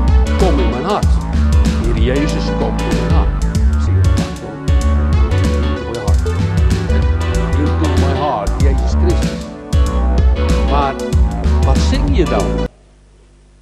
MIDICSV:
0, 0, Header, 1, 7, 480
1, 0, Start_track
1, 0, Key_signature, 2, "minor"
1, 0, Tempo, 631579
1, 780, Time_signature, 4, 2, 24, 8
1, 9624, End_track
2, 0, Start_track
2, 0, Title_t, "Ambient pad"
2, 0, Program_c, 0, 92
2, 6541, Note_on_c, 0, 59, 96
2, 6806, Note_on_c, 0, 73, 86
2, 7070, Note_on_c, 0, 66, 91
2, 8457, Note_on_c, 0, 69, 86
2, 8719, Note_on_c, 0, 76, 78
2, 8931, Note_on_c, 0, 83, 87
2, 9164, Note_off_c, 0, 73, 0
2, 9236, Note_off_c, 0, 59, 0
2, 9241, Note_off_c, 0, 66, 0
2, 9624, Note_off_c, 0, 69, 0
2, 9624, Note_off_c, 0, 76, 0
2, 9624, Note_off_c, 0, 83, 0
2, 9624, End_track
3, 0, Start_track
3, 0, Title_t, "Digital synth lead"
3, 0, Program_c, 1, 84
3, 61, Note_on_c, 1, 69, 94
3, 171, Note_off_c, 1, 69, 0
3, 204, Note_on_c, 1, 71, 89
3, 266, Note_off_c, 1, 71, 0
3, 309, Note_on_c, 1, 71, 80
3, 393, Note_off_c, 1, 71, 0
3, 548, Note_on_c, 1, 71, 90
3, 632, Note_off_c, 1, 71, 0
3, 688, Note_on_c, 1, 71, 75
3, 748, Note_off_c, 1, 71, 0
3, 1641, Note_on_c, 1, 74, 92
3, 1770, Note_off_c, 1, 74, 0
3, 1882, Note_on_c, 1, 71, 96
3, 2010, Note_off_c, 1, 71, 0
3, 2124, Note_on_c, 1, 69, 97
3, 2758, Note_off_c, 1, 69, 0
3, 3904, Note_on_c, 1, 69, 94
3, 4013, Note_off_c, 1, 69, 0
3, 4038, Note_on_c, 1, 71, 88
3, 4103, Note_off_c, 1, 71, 0
3, 4132, Note_on_c, 1, 71, 78
3, 4224, Note_off_c, 1, 71, 0
3, 4379, Note_on_c, 1, 71, 91
3, 4468, Note_off_c, 1, 71, 0
3, 4516, Note_on_c, 1, 71, 76
3, 4582, Note_off_c, 1, 71, 0
3, 4753, Note_on_c, 1, 69, 96
3, 5097, Note_off_c, 1, 69, 0
3, 5234, Note_on_c, 1, 71, 90
3, 5301, Note_off_c, 1, 71, 0
3, 5338, Note_on_c, 1, 71, 77
3, 5428, Note_off_c, 1, 71, 0
3, 5476, Note_on_c, 1, 71, 101
3, 6141, Note_off_c, 1, 71, 0
3, 7737, Note_on_c, 1, 69, 95
3, 7849, Note_off_c, 1, 69, 0
3, 7874, Note_on_c, 1, 71, 89
3, 7941, Note_off_c, 1, 71, 0
3, 7974, Note_on_c, 1, 71, 80
3, 8065, Note_off_c, 1, 71, 0
3, 8220, Note_on_c, 1, 71, 91
3, 8309, Note_off_c, 1, 71, 0
3, 8357, Note_on_c, 1, 71, 77
3, 8423, Note_off_c, 1, 71, 0
3, 9319, Note_on_c, 1, 74, 93
3, 9449, Note_off_c, 1, 74, 0
3, 9560, Note_on_c, 1, 71, 94
3, 9624, Note_off_c, 1, 71, 0
3, 9624, End_track
4, 0, Start_track
4, 0, Title_t, "Clean electric guitar"
4, 0, Program_c, 2, 27
4, 196, Note_on_c, 2, 73, 109
4, 198, Note_on_c, 2, 71, 85
4, 202, Note_on_c, 2, 69, 84
4, 205, Note_on_c, 2, 62, 90
4, 405, Note_off_c, 2, 62, 0
4, 405, Note_off_c, 2, 69, 0
4, 405, Note_off_c, 2, 71, 0
4, 405, Note_off_c, 2, 73, 0
4, 438, Note_on_c, 2, 73, 99
4, 440, Note_on_c, 2, 71, 86
4, 444, Note_on_c, 2, 69, 77
4, 446, Note_on_c, 2, 62, 85
4, 539, Note_off_c, 2, 62, 0
4, 539, Note_off_c, 2, 69, 0
4, 539, Note_off_c, 2, 71, 0
4, 539, Note_off_c, 2, 73, 0
4, 1159, Note_on_c, 2, 71, 81
4, 1161, Note_on_c, 2, 69, 70
4, 1165, Note_on_c, 2, 67, 65
4, 1169, Note_on_c, 2, 62, 71
4, 1340, Note_off_c, 2, 62, 0
4, 1340, Note_off_c, 2, 67, 0
4, 1340, Note_off_c, 2, 69, 0
4, 1341, Note_off_c, 2, 71, 0
4, 1636, Note_on_c, 2, 71, 106
4, 1639, Note_on_c, 2, 69, 86
4, 1643, Note_on_c, 2, 67, 81
4, 1646, Note_on_c, 2, 62, 95
4, 1819, Note_off_c, 2, 62, 0
4, 1819, Note_off_c, 2, 69, 0
4, 1819, Note_off_c, 2, 71, 0
4, 1820, Note_off_c, 2, 67, 0
4, 2116, Note_on_c, 2, 71, 108
4, 2119, Note_on_c, 2, 69, 84
4, 2123, Note_on_c, 2, 67, 90
4, 2127, Note_on_c, 2, 62, 84
4, 2325, Note_off_c, 2, 69, 0
4, 2326, Note_off_c, 2, 62, 0
4, 2326, Note_off_c, 2, 67, 0
4, 2326, Note_off_c, 2, 71, 0
4, 2357, Note_on_c, 2, 71, 96
4, 2362, Note_on_c, 2, 69, 81
4, 2363, Note_on_c, 2, 67, 79
4, 2367, Note_on_c, 2, 62, 83
4, 2459, Note_off_c, 2, 62, 0
4, 2459, Note_off_c, 2, 67, 0
4, 2459, Note_off_c, 2, 69, 0
4, 2459, Note_off_c, 2, 71, 0
4, 3075, Note_on_c, 2, 73, 85
4, 3081, Note_on_c, 2, 69, 72
4, 3086, Note_on_c, 2, 66, 62
4, 3090, Note_on_c, 2, 62, 67
4, 3260, Note_off_c, 2, 62, 0
4, 3260, Note_off_c, 2, 66, 0
4, 3260, Note_off_c, 2, 69, 0
4, 3260, Note_off_c, 2, 73, 0
4, 3559, Note_on_c, 2, 73, 102
4, 3561, Note_on_c, 2, 69, 87
4, 3565, Note_on_c, 2, 66, 80
4, 3567, Note_on_c, 2, 62, 78
4, 3740, Note_off_c, 2, 62, 0
4, 3740, Note_off_c, 2, 69, 0
4, 3741, Note_off_c, 2, 66, 0
4, 3741, Note_off_c, 2, 73, 0
4, 4036, Note_on_c, 2, 73, 101
4, 4040, Note_on_c, 2, 69, 95
4, 4044, Note_on_c, 2, 66, 85
4, 4047, Note_on_c, 2, 62, 91
4, 4246, Note_off_c, 2, 62, 0
4, 4246, Note_off_c, 2, 66, 0
4, 4246, Note_off_c, 2, 69, 0
4, 4246, Note_off_c, 2, 73, 0
4, 4276, Note_on_c, 2, 73, 104
4, 4279, Note_on_c, 2, 69, 80
4, 4282, Note_on_c, 2, 66, 73
4, 4285, Note_on_c, 2, 62, 80
4, 4378, Note_off_c, 2, 62, 0
4, 4378, Note_off_c, 2, 66, 0
4, 4378, Note_off_c, 2, 69, 0
4, 4378, Note_off_c, 2, 73, 0
4, 4994, Note_on_c, 2, 64, 75
4, 4998, Note_on_c, 2, 74, 84
4, 5002, Note_on_c, 2, 67, 62
4, 5004, Note_on_c, 2, 66, 61
4, 5178, Note_off_c, 2, 66, 0
4, 5179, Note_off_c, 2, 64, 0
4, 5179, Note_off_c, 2, 67, 0
4, 5179, Note_off_c, 2, 74, 0
4, 5475, Note_on_c, 2, 64, 92
4, 5477, Note_on_c, 2, 74, 103
4, 5481, Note_on_c, 2, 67, 78
4, 5483, Note_on_c, 2, 66, 79
4, 5658, Note_off_c, 2, 64, 0
4, 5658, Note_off_c, 2, 66, 0
4, 5658, Note_off_c, 2, 74, 0
4, 5659, Note_off_c, 2, 67, 0
4, 5955, Note_on_c, 2, 64, 99
4, 5957, Note_on_c, 2, 74, 107
4, 5960, Note_on_c, 2, 67, 85
4, 5963, Note_on_c, 2, 66, 82
4, 6164, Note_off_c, 2, 66, 0
4, 6164, Note_off_c, 2, 67, 0
4, 6164, Note_off_c, 2, 74, 0
4, 6165, Note_off_c, 2, 64, 0
4, 6195, Note_on_c, 2, 64, 92
4, 6199, Note_on_c, 2, 74, 103
4, 6201, Note_on_c, 2, 67, 75
4, 6204, Note_on_c, 2, 66, 73
4, 6297, Note_off_c, 2, 66, 0
4, 6297, Note_off_c, 2, 67, 0
4, 6297, Note_off_c, 2, 74, 0
4, 6298, Note_off_c, 2, 64, 0
4, 6911, Note_on_c, 2, 73, 84
4, 6915, Note_on_c, 2, 71, 68
4, 6920, Note_on_c, 2, 69, 63
4, 6922, Note_on_c, 2, 62, 71
4, 7097, Note_off_c, 2, 62, 0
4, 7097, Note_off_c, 2, 69, 0
4, 7097, Note_off_c, 2, 71, 0
4, 7097, Note_off_c, 2, 73, 0
4, 7393, Note_on_c, 2, 73, 105
4, 7395, Note_on_c, 2, 71, 87
4, 7398, Note_on_c, 2, 69, 88
4, 7401, Note_on_c, 2, 62, 91
4, 7577, Note_off_c, 2, 62, 0
4, 7577, Note_off_c, 2, 73, 0
4, 7578, Note_off_c, 2, 69, 0
4, 7578, Note_off_c, 2, 71, 0
4, 7872, Note_on_c, 2, 73, 111
4, 7876, Note_on_c, 2, 71, 88
4, 7877, Note_on_c, 2, 69, 85
4, 7880, Note_on_c, 2, 62, 86
4, 8083, Note_off_c, 2, 62, 0
4, 8083, Note_off_c, 2, 69, 0
4, 8083, Note_off_c, 2, 73, 0
4, 8084, Note_off_c, 2, 71, 0
4, 8114, Note_on_c, 2, 73, 107
4, 8117, Note_on_c, 2, 71, 82
4, 8119, Note_on_c, 2, 69, 71
4, 8124, Note_on_c, 2, 62, 81
4, 8217, Note_off_c, 2, 62, 0
4, 8217, Note_off_c, 2, 69, 0
4, 8217, Note_off_c, 2, 71, 0
4, 8217, Note_off_c, 2, 73, 0
4, 8834, Note_on_c, 2, 71, 77
4, 8837, Note_on_c, 2, 69, 72
4, 8842, Note_on_c, 2, 67, 67
4, 8846, Note_on_c, 2, 62, 67
4, 9018, Note_off_c, 2, 62, 0
4, 9018, Note_off_c, 2, 67, 0
4, 9018, Note_off_c, 2, 69, 0
4, 9018, Note_off_c, 2, 71, 0
4, 9315, Note_on_c, 2, 71, 107
4, 9318, Note_on_c, 2, 69, 76
4, 9321, Note_on_c, 2, 67, 88
4, 9326, Note_on_c, 2, 62, 84
4, 9498, Note_off_c, 2, 62, 0
4, 9498, Note_off_c, 2, 67, 0
4, 9499, Note_off_c, 2, 69, 0
4, 9499, Note_off_c, 2, 71, 0
4, 9624, End_track
5, 0, Start_track
5, 0, Title_t, "Analog synth pad"
5, 0, Program_c, 3, 89
5, 0, Note_on_c, 3, 57, 88
5, 0, Note_on_c, 3, 59, 84
5, 0, Note_on_c, 3, 62, 80
5, 762, Note_off_c, 3, 59, 0
5, 775, Note_on_c, 3, 55, 89
5, 2669, Note_off_c, 3, 57, 0
5, 2672, Note_off_c, 3, 62, 0
5, 2678, Note_off_c, 3, 55, 0
5, 2703, Note_on_c, 3, 61, 81
5, 2703, Note_on_c, 3, 66, 98
5, 2704, Note_on_c, 3, 50, 86
5, 4602, Note_off_c, 3, 61, 0
5, 4602, Note_off_c, 3, 66, 0
5, 4603, Note_off_c, 3, 50, 0
5, 4612, Note_on_c, 3, 62, 83
5, 4613, Note_on_c, 3, 52, 89
5, 4614, Note_on_c, 3, 66, 80
5, 4617, Note_on_c, 3, 67, 101
5, 6517, Note_off_c, 3, 52, 0
5, 6518, Note_off_c, 3, 66, 0
5, 6519, Note_off_c, 3, 67, 0
5, 6536, Note_on_c, 3, 59, 81
5, 6539, Note_on_c, 3, 57, 88
5, 8439, Note_off_c, 3, 59, 0
5, 8461, Note_on_c, 3, 55, 91
5, 9624, Note_off_c, 3, 55, 0
5, 9624, Note_off_c, 3, 57, 0
5, 9624, Note_off_c, 3, 62, 0
5, 9624, End_track
6, 0, Start_track
6, 0, Title_t, "Analog synth bass"
6, 0, Program_c, 4, 38
6, 0, Note_on_c, 4, 35, 98
6, 178, Note_off_c, 4, 35, 0
6, 200, Note_on_c, 4, 38, 100
6, 284, Note_off_c, 4, 38, 0
6, 302, Note_on_c, 4, 35, 99
6, 525, Note_off_c, 4, 35, 0
6, 780, Note_on_c, 4, 33, 98
6, 1003, Note_off_c, 4, 33, 0
6, 1020, Note_on_c, 4, 38, 98
6, 1243, Note_off_c, 4, 38, 0
6, 1259, Note_on_c, 4, 38, 98
6, 1376, Note_off_c, 4, 38, 0
6, 1398, Note_on_c, 4, 31, 95
6, 1484, Note_off_c, 4, 31, 0
6, 1500, Note_on_c, 4, 33, 97
6, 2204, Note_off_c, 4, 33, 0
6, 2219, Note_on_c, 4, 33, 102
6, 2443, Note_off_c, 4, 33, 0
6, 2459, Note_on_c, 4, 31, 99
6, 2576, Note_off_c, 4, 31, 0
6, 2597, Note_on_c, 4, 33, 96
6, 2683, Note_off_c, 4, 33, 0
6, 2699, Note_on_c, 4, 38, 100
6, 2923, Note_off_c, 4, 38, 0
6, 2939, Note_on_c, 4, 42, 99
6, 3163, Note_off_c, 4, 42, 0
6, 3658, Note_on_c, 4, 38, 99
6, 4016, Note_off_c, 4, 38, 0
6, 4036, Note_on_c, 4, 42, 101
6, 4122, Note_off_c, 4, 42, 0
6, 4137, Note_on_c, 4, 38, 100
6, 4362, Note_off_c, 4, 38, 0
6, 4619, Note_on_c, 4, 40, 97
6, 4843, Note_off_c, 4, 40, 0
6, 4855, Note_on_c, 4, 43, 99
6, 5081, Note_off_c, 4, 43, 0
6, 5097, Note_on_c, 4, 43, 96
6, 5215, Note_off_c, 4, 43, 0
6, 5239, Note_on_c, 4, 38, 97
6, 5324, Note_off_c, 4, 38, 0
6, 5337, Note_on_c, 4, 40, 97
6, 5562, Note_off_c, 4, 40, 0
6, 5579, Note_on_c, 4, 33, 96
6, 5696, Note_off_c, 4, 33, 0
6, 5716, Note_on_c, 4, 40, 98
6, 6042, Note_off_c, 4, 40, 0
6, 6056, Note_on_c, 4, 40, 102
6, 6174, Note_off_c, 4, 40, 0
6, 6435, Note_on_c, 4, 33, 97
6, 6522, Note_off_c, 4, 33, 0
6, 6539, Note_on_c, 4, 35, 96
6, 6763, Note_off_c, 4, 35, 0
6, 6776, Note_on_c, 4, 38, 100
6, 7001, Note_off_c, 4, 38, 0
6, 7498, Note_on_c, 4, 35, 100
6, 7856, Note_off_c, 4, 35, 0
6, 7876, Note_on_c, 4, 38, 100
6, 7962, Note_off_c, 4, 38, 0
6, 7977, Note_on_c, 4, 35, 100
6, 8202, Note_off_c, 4, 35, 0
6, 8459, Note_on_c, 4, 33, 97
6, 8683, Note_off_c, 4, 33, 0
6, 8700, Note_on_c, 4, 38, 97
6, 8924, Note_off_c, 4, 38, 0
6, 8941, Note_on_c, 4, 38, 99
6, 9057, Note_off_c, 4, 38, 0
6, 9080, Note_on_c, 4, 31, 98
6, 9164, Note_off_c, 4, 31, 0
6, 9178, Note_on_c, 4, 33, 98
6, 9624, Note_off_c, 4, 33, 0
6, 9624, End_track
7, 0, Start_track
7, 0, Title_t, "Drums"
7, 60, Note_on_c, 9, 36, 111
7, 136, Note_off_c, 9, 36, 0
7, 203, Note_on_c, 9, 42, 53
7, 279, Note_off_c, 9, 42, 0
7, 306, Note_on_c, 9, 38, 115
7, 306, Note_on_c, 9, 42, 64
7, 382, Note_off_c, 9, 38, 0
7, 382, Note_off_c, 9, 42, 0
7, 443, Note_on_c, 9, 40, 39
7, 519, Note_off_c, 9, 40, 0
7, 681, Note_on_c, 9, 42, 50
7, 757, Note_off_c, 9, 42, 0
7, 780, Note_on_c, 9, 36, 117
7, 781, Note_on_c, 9, 42, 68
7, 856, Note_off_c, 9, 36, 0
7, 857, Note_off_c, 9, 42, 0
7, 920, Note_on_c, 9, 42, 36
7, 996, Note_off_c, 9, 42, 0
7, 1019, Note_on_c, 9, 38, 58
7, 1095, Note_off_c, 9, 38, 0
7, 1159, Note_on_c, 9, 36, 100
7, 1160, Note_on_c, 9, 42, 53
7, 1235, Note_off_c, 9, 36, 0
7, 1236, Note_off_c, 9, 42, 0
7, 1260, Note_on_c, 9, 38, 119
7, 1260, Note_on_c, 9, 42, 64
7, 1336, Note_off_c, 9, 38, 0
7, 1336, Note_off_c, 9, 42, 0
7, 1399, Note_on_c, 9, 42, 38
7, 1475, Note_off_c, 9, 42, 0
7, 1500, Note_on_c, 9, 36, 58
7, 1576, Note_off_c, 9, 36, 0
7, 1639, Note_on_c, 9, 42, 51
7, 1715, Note_off_c, 9, 42, 0
7, 1742, Note_on_c, 9, 42, 65
7, 1818, Note_off_c, 9, 42, 0
7, 1981, Note_on_c, 9, 40, 53
7, 2057, Note_off_c, 9, 40, 0
7, 2120, Note_on_c, 9, 42, 54
7, 2196, Note_off_c, 9, 42, 0
7, 2220, Note_on_c, 9, 38, 115
7, 2220, Note_on_c, 9, 42, 65
7, 2296, Note_off_c, 9, 38, 0
7, 2296, Note_off_c, 9, 42, 0
7, 2357, Note_on_c, 9, 36, 107
7, 2359, Note_on_c, 9, 40, 41
7, 2433, Note_off_c, 9, 36, 0
7, 2435, Note_off_c, 9, 40, 0
7, 2597, Note_on_c, 9, 42, 52
7, 2673, Note_off_c, 9, 42, 0
7, 2697, Note_on_c, 9, 42, 67
7, 2698, Note_on_c, 9, 36, 111
7, 2773, Note_off_c, 9, 42, 0
7, 2774, Note_off_c, 9, 36, 0
7, 2836, Note_on_c, 9, 42, 37
7, 2912, Note_off_c, 9, 42, 0
7, 3074, Note_on_c, 9, 42, 54
7, 3077, Note_on_c, 9, 36, 59
7, 3150, Note_off_c, 9, 42, 0
7, 3153, Note_off_c, 9, 36, 0
7, 3177, Note_on_c, 9, 38, 115
7, 3177, Note_on_c, 9, 42, 68
7, 3253, Note_off_c, 9, 38, 0
7, 3253, Note_off_c, 9, 42, 0
7, 3315, Note_on_c, 9, 42, 38
7, 3391, Note_off_c, 9, 42, 0
7, 3556, Note_on_c, 9, 42, 51
7, 3557, Note_on_c, 9, 36, 105
7, 3632, Note_off_c, 9, 42, 0
7, 3633, Note_off_c, 9, 36, 0
7, 3658, Note_on_c, 9, 42, 67
7, 3734, Note_off_c, 9, 42, 0
7, 3898, Note_on_c, 9, 36, 106
7, 3974, Note_off_c, 9, 36, 0
7, 4038, Note_on_c, 9, 42, 24
7, 4088, Note_off_c, 9, 42, 0
7, 4088, Note_on_c, 9, 42, 30
7, 4140, Note_off_c, 9, 42, 0
7, 4140, Note_on_c, 9, 38, 112
7, 4140, Note_on_c, 9, 42, 65
7, 4208, Note_off_c, 9, 42, 0
7, 4208, Note_on_c, 9, 42, 43
7, 4216, Note_off_c, 9, 38, 0
7, 4279, Note_on_c, 9, 40, 42
7, 4284, Note_off_c, 9, 42, 0
7, 4355, Note_off_c, 9, 40, 0
7, 4519, Note_on_c, 9, 42, 52
7, 4595, Note_off_c, 9, 42, 0
7, 4618, Note_on_c, 9, 36, 114
7, 4620, Note_on_c, 9, 42, 68
7, 4666, Note_off_c, 9, 42, 0
7, 4666, Note_on_c, 9, 42, 53
7, 4694, Note_off_c, 9, 36, 0
7, 4701, Note_off_c, 9, 42, 0
7, 4701, Note_on_c, 9, 42, 46
7, 4761, Note_off_c, 9, 42, 0
7, 4761, Note_on_c, 9, 42, 38
7, 4784, Note_off_c, 9, 42, 0
7, 4784, Note_on_c, 9, 42, 29
7, 4829, Note_off_c, 9, 42, 0
7, 4829, Note_on_c, 9, 42, 24
7, 4863, Note_on_c, 9, 38, 59
7, 4863, Note_on_c, 9, 40, 38
7, 4905, Note_off_c, 9, 42, 0
7, 4939, Note_off_c, 9, 38, 0
7, 4939, Note_off_c, 9, 40, 0
7, 4996, Note_on_c, 9, 36, 105
7, 5001, Note_on_c, 9, 42, 54
7, 5072, Note_off_c, 9, 36, 0
7, 5077, Note_off_c, 9, 42, 0
7, 5102, Note_on_c, 9, 38, 118
7, 5102, Note_on_c, 9, 42, 69
7, 5178, Note_off_c, 9, 38, 0
7, 5178, Note_off_c, 9, 42, 0
7, 5242, Note_on_c, 9, 42, 38
7, 5318, Note_off_c, 9, 42, 0
7, 5338, Note_on_c, 9, 36, 59
7, 5414, Note_off_c, 9, 36, 0
7, 5483, Note_on_c, 9, 42, 54
7, 5559, Note_off_c, 9, 42, 0
7, 5583, Note_on_c, 9, 42, 67
7, 5659, Note_off_c, 9, 42, 0
7, 5722, Note_on_c, 9, 42, 39
7, 5798, Note_off_c, 9, 42, 0
7, 5824, Note_on_c, 9, 40, 56
7, 5900, Note_off_c, 9, 40, 0
7, 5962, Note_on_c, 9, 42, 55
7, 6038, Note_off_c, 9, 42, 0
7, 6062, Note_on_c, 9, 38, 115
7, 6062, Note_on_c, 9, 42, 70
7, 6138, Note_off_c, 9, 38, 0
7, 6138, Note_off_c, 9, 42, 0
7, 6199, Note_on_c, 9, 40, 43
7, 6275, Note_off_c, 9, 40, 0
7, 6436, Note_on_c, 9, 42, 54
7, 6512, Note_off_c, 9, 42, 0
7, 6537, Note_on_c, 9, 42, 71
7, 6538, Note_on_c, 9, 36, 116
7, 6613, Note_off_c, 9, 42, 0
7, 6614, Note_off_c, 9, 36, 0
7, 6674, Note_on_c, 9, 42, 39
7, 6750, Note_off_c, 9, 42, 0
7, 6915, Note_on_c, 9, 42, 56
7, 6916, Note_on_c, 9, 36, 63
7, 6991, Note_off_c, 9, 42, 0
7, 6992, Note_off_c, 9, 36, 0
7, 7015, Note_on_c, 9, 38, 118
7, 7015, Note_on_c, 9, 42, 71
7, 7091, Note_off_c, 9, 38, 0
7, 7091, Note_off_c, 9, 42, 0
7, 7153, Note_on_c, 9, 42, 40
7, 7229, Note_off_c, 9, 42, 0
7, 7392, Note_on_c, 9, 42, 56
7, 7396, Note_on_c, 9, 36, 109
7, 7468, Note_off_c, 9, 42, 0
7, 7472, Note_off_c, 9, 36, 0
7, 7496, Note_on_c, 9, 42, 71
7, 7572, Note_off_c, 9, 42, 0
7, 7737, Note_on_c, 9, 36, 112
7, 7813, Note_off_c, 9, 36, 0
7, 7978, Note_on_c, 9, 38, 118
7, 7978, Note_on_c, 9, 42, 71
7, 8054, Note_off_c, 9, 38, 0
7, 8054, Note_off_c, 9, 42, 0
7, 8116, Note_on_c, 9, 40, 43
7, 8192, Note_off_c, 9, 40, 0
7, 8356, Note_on_c, 9, 42, 57
7, 8432, Note_off_c, 9, 42, 0
7, 8456, Note_on_c, 9, 42, 70
7, 8458, Note_on_c, 9, 36, 124
7, 8532, Note_off_c, 9, 42, 0
7, 8534, Note_off_c, 9, 36, 0
7, 8598, Note_on_c, 9, 42, 39
7, 8674, Note_off_c, 9, 42, 0
7, 8701, Note_on_c, 9, 38, 65
7, 8777, Note_off_c, 9, 38, 0
7, 8837, Note_on_c, 9, 36, 110
7, 8838, Note_on_c, 9, 42, 57
7, 8913, Note_off_c, 9, 36, 0
7, 8914, Note_off_c, 9, 42, 0
7, 8939, Note_on_c, 9, 38, 125
7, 8939, Note_on_c, 9, 42, 69
7, 9015, Note_off_c, 9, 38, 0
7, 9015, Note_off_c, 9, 42, 0
7, 9077, Note_on_c, 9, 42, 41
7, 9153, Note_off_c, 9, 42, 0
7, 9179, Note_on_c, 9, 36, 65
7, 9255, Note_off_c, 9, 36, 0
7, 9320, Note_on_c, 9, 42, 57
7, 9396, Note_off_c, 9, 42, 0
7, 9423, Note_on_c, 9, 42, 73
7, 9499, Note_off_c, 9, 42, 0
7, 9624, End_track
0, 0, End_of_file